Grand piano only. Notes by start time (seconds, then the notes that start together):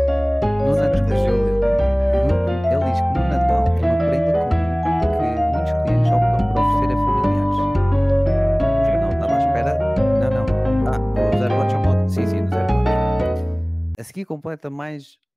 0.08 C#4 C#5 F5
0.42 G#3 G#4 G#5
0.76 C#4 C#5 F5
1.11 G3 G4 G5
1.28 G3 G4 G5
1.62 A#3 A#4 D5
1.79 G3 G4 G5
2.13 G3 G4 G5
2.29 A#3 A#4 C5
2.47 F3 F4 F5
2.81 A3 A4 C5
3.15 F3 F4 F5
3.49 A3 A4 C5
3.82 E3 E4 E5
3.99 E3 E4 E5
4.34 G#3 G#4 B4
4.50 E3 E4 E5
4.85 E3 E4 E5
5.01 G#3 G#4 B4
5.19 D#3 D#4 D#5
5.53 F#3 F#4 A#4
5.87 D#3 D#4 D#5
6.21 F#3 F#4 A#4
6.56 D3 D4 D5
6.73 D3 D4 D5
7.07 F#3 F#4 G#4
7.23 D3 D4 D5
7.58 D3 D4 D5
7.75 F3 F4 G4
7.92 C#3 C#4 C#5
8.26 E3 E4 F#4
8.60 C#3 C#4 C#5
8.94 E3 E4 F#4
9.28 C#3 C#4 C#5
9.45 C#3 C#4 C#5
9.80 F#3 F#4 A#4
9.97 C3 C4 C5
10.31 C3 C4 C5
10.48 D#3 D#4 F#4
10.65 C3 C4 C5
10.81 G3 A#3 C4
11.16 D#4 G#4 C5 D#5
11.32 F4 F5
11.49 G3 A#3 C4 G4 C5 D#5 G5
11.83 D#4 G#4 C5 D#5
12.16 G#3 A3 E4
12.52 F#4 A4 C#5 F#5
12.69 G#4 G#5
12.85 A3 C#4 D#4 A4 D#5 F#5 A5
13.20 F#4 B4 D#5 F#5